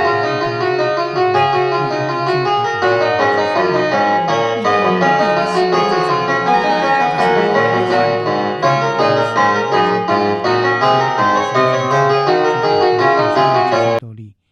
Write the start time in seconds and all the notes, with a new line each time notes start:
Already playing: C#3 A#5
0.05 F4
0.23 D#4
0.41 F4
0.61 F#4
0.79 D#4
0.97 F4
1.16 F#4
1.34 C#3 G#4 G#5
1.53 F#4
1.72 F4
1.91 D#4
2.09 F4
2.27 F#4
2.45 G#4
2.64 A#4
2.82 A#2 F#4 F#5
3.01 D#4
3.19 G#2 C#4
3.37 D#4
3.56 F#2 F4
3.74 D#4
3.92 G#2 C#4
4.28 A#2 A#3 C#5
4.65 G#2 B3 D#5
4.82 F#2
5.01 F2 C#4 F5
5.19 D#4
5.37 F4
5.55 F#4
5.72 F2 G#4 C#5
5.91 F#4
6.09 F4
6.28 C#4
6.46 B3 G#5
6.54 A#5
6.62 D#4 G#5
6.70 A#5
6.77 G#5
6.82 C#4 A#5
6.94 G#5
7.00 B3
7.18 F#2 A#3 F#5
7.36 G#2
7.54 A#2 C#4
7.73 B2
7.90 A#2 F#4
8.26 G#2
8.63 C#3 F4 C#5
8.81 A#4
8.99 A#2 D#4 G#4
9.17 A#4
9.36 G#2 C#4 C5
9.54 A#4
9.72 F#2 D#4 G#4
10.08 G#2 F4
10.44 A#2 D#4 F#4
10.63 C#4
10.81 C3 C4 G#4
11.00 A#4
11.18 G#2 C5
11.36 C#5
11.55 C3 C4 D#5
11.73 C#5
11.91 C#3 C5
12.09 G#4
12.27 D#3 F#4
12.44 A#4
12.63 D#3 G#4
12.81 F#4
12.99 C#3 C#4 F4
13.17 D#4
13.36 C3 F4 G#4
13.54 F#4
13.72 A#2 F4 C#5